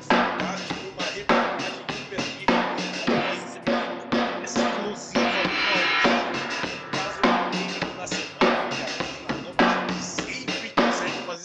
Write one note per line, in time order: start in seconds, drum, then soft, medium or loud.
0.10 snare loud
0.10 clap loud
0.10 closed hi-hat medium
0.10 high conga medium
0.40 kick medium
0.40 closed hi-hat medium
0.40 high conga medium
0.56 closed hi-hat medium
0.70 kick loud
0.70 closed hi-hat medium
0.70 muted conga medium
0.99 closed hi-hat medium
0.99 muted conga medium
1.29 snare loud
1.29 clap medium
1.29 closed hi-hat medium
1.29 high conga medium
1.59 closed hi-hat medium
1.59 low conga medium
1.89 kick medium
1.89 closed hi-hat loud
1.89 muted conga soft
2.18 closed hi-hat medium
2.18 muted conga medium
2.18 low conga medium
2.48 snare loud
2.48 clap loud
2.48 closed hi-hat medium
2.48 high conga medium
2.78 closed hi-hat medium
2.78 high conga medium
2.93 closed hi-hat medium
3.07 kick loud
3.07 snare loud
3.07 crash medium
3.67 kick loud
3.67 snare loud
4.12 kick loud
4.12 snare loud
4.56 kick loud
4.56 snare loud
5.15 kick loud
5.15 snare loud
5.15 crash medium
5.45 kick loud
5.45 crash loud
5.45 muted conga medium
5.75 closed hi-hat medium
5.75 muted conga medium
6.04 snare loud
6.04 clap medium
6.04 closed hi-hat medium
6.04 high conga medium
6.34 closed hi-hat medium
6.34 low conga medium
6.50 closed hi-hat medium
6.63 kick medium
6.63 closed hi-hat loud
6.63 muted conga soft
6.93 closed hi-hat medium
6.93 muted conga medium
6.93 low conga medium
7.23 snare loud
7.23 clap loud
7.23 closed hi-hat medium
7.23 high conga medium
7.52 closed hi-hat loud
7.52 high conga medium
7.68 closed hi-hat medium
7.82 kick loud
7.82 closed hi-hat medium
7.82 muted conga medium
8.11 closed hi-hat medium
8.11 muted conga medium
8.41 snare loud
8.41 clap medium
8.41 closed hi-hat medium
8.41 high conga medium
8.71 closed hi-hat medium
8.71 low conga medium
8.87 closed hi-hat medium
9.00 kick loud
9.00 closed hi-hat loud
9.29 kick loud
9.29 closed hi-hat medium
9.29 muted conga medium
9.29 low conga medium
9.59 snare loud
9.59 clap loud
9.59 closed hi-hat medium
9.59 high conga medium
9.89 kick loud
9.89 closed hi-hat medium
9.89 high conga medium
10.18 kick loud
10.18 closed hi-hat medium
10.18 muted conga medium
10.48 closed hi-hat medium
10.48 muted conga medium
10.77 snare loud
10.77 clap loud
10.77 closed hi-hat medium
10.77 high conga medium
11.07 closed hi-hat medium
11.07 low conga medium